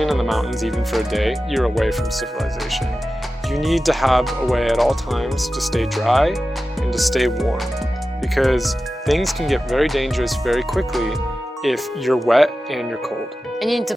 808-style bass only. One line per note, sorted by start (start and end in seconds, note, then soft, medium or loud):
0.11 0.31 B1 loud
0.32 0.72 B1 loud
0.73 1.13 B1 loud
1.15 1.55 B1 loud
1.57 1.77 B1 loud
1.77 1.97 E1 loud
1.98 2.18 E1 loud
2.40 2.80 E1 loud
2.82 3.42 E1 loud
3.44 3.64 D#1 loud
3.65 4.05 D#1 loud
4.07 4.47 F#1 loud
4.48 4.88 D#1 loud
4.90 5.10 D#1 loud
5.11 5.31 G#1 loud
5.32 5.72 G#1 loud
5.73 6.13 G#2 loud
6.15 6.75 G#1 loud
6.77 6.97 B1 loud
6.98 7.38 B1 loud
7.40 7.80 B1 loud
7.82 8.22 B1 loud
8.23 8.43 B1 loud
8.44 8.64 E1 loud
8.65 8.85 E1 loud
9.07 9.47 E1 loud
9.48 10.08 E1 loud
10.11 10.31 D#1 loud
10.32 10.72 D#1 loud
10.73 11.13 F#1 loud
11.15 11.35 D#1 loud